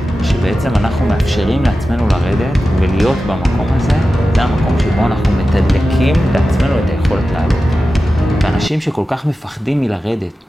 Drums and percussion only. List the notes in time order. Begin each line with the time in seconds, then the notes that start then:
0.08 floor tom
0.20 floor tom
0.30 kick
0.42 floor tom
0.53 floor tom
0.75 kick, floor tom
0.86 floor tom
0.98 floor tom
1.10 floor tom
1.20 kick
1.32 mid tom
1.65 kick, floor tom
1.99 floor tom
2.10 kick
2.21 floor tom
2.32 floor tom
2.55 kick, floor tom
2.66 floor tom
2.78 floor tom
2.89 floor tom
3.00 kick, snare, mid tom
3.45 kick, floor tom
3.68 floor tom
3.79 floor tom
3.90 kick
4.02 floor tom
4.14 floor tom
4.35 kick, floor tom
4.47 floor tom
4.58 floor tom
4.69 floor tom
4.80 kick
4.92 mid tom
5.25 kick, floor tom
5.48 floor tom
5.58 floor tom
5.70 kick
5.81 floor tom
5.93 floor tom
6.15 kick, floor tom
6.26 floor tom
6.38 floor tom
6.49 floor tom
6.60 kick
6.71 mid tom
7.05 kick, floor tom
7.28 floor tom
7.39 floor tom
7.50 kick
7.62 floor tom
7.72 floor tom
7.95 kick, floor tom
8.07 floor tom
8.18 floor tom
8.30 floor tom
8.41 kick
8.53 mid tom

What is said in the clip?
כשבעצם אנחנו מאפשרים לעצמנו לרדת ולהיות במקום הזה, זה המקום שבו אנחנו מתדלקים לעצמנו את היכולת לעלות. ואנשים שכל כך מפחדים מלרדת